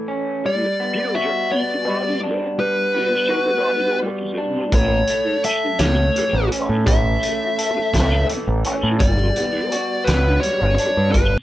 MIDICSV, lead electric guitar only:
0, 0, Header, 1, 2, 480
1, 0, Start_track
1, 0, Tempo, 713436
1, 299, Time_signature, 6, 3, 24, 8
1, 7654, End_track
2, 0, Start_track
2, 0, Title_t, "Lead electric guitar"
2, 0, Program_c, 0, 29
2, 310, Note_on_c, 0, 74, 82
2, 758, Note_off_c, 0, 74, 0
2, 776, Note_on_c, 0, 76, 86
2, 1001, Note_off_c, 0, 76, 0
2, 1020, Note_on_c, 0, 74, 72
2, 1473, Note_off_c, 0, 74, 0
2, 1747, Note_on_c, 0, 71, 86
2, 2677, Note_off_c, 0, 71, 0
2, 3191, Note_on_c, 0, 73, 79
2, 3639, Note_off_c, 0, 73, 0
2, 3665, Note_on_c, 0, 76, 97
2, 3900, Note_off_c, 0, 76, 0
2, 3903, Note_on_c, 0, 73, 72
2, 4355, Note_off_c, 0, 73, 0
2, 4622, Note_on_c, 0, 76, 88
2, 5554, Note_off_c, 0, 76, 0
2, 6052, Note_on_c, 0, 74, 90
2, 6757, Note_on_c, 0, 71, 77
2, 6798, Note_off_c, 0, 74, 0
2, 6998, Note_off_c, 0, 71, 0
2, 7001, Note_on_c, 0, 73, 81
2, 7225, Note_off_c, 0, 73, 0
2, 7233, Note_on_c, 0, 73, 76
2, 7478, Note_off_c, 0, 73, 0
2, 7480, Note_on_c, 0, 71, 81
2, 7654, Note_off_c, 0, 71, 0
2, 7654, End_track
0, 0, End_of_file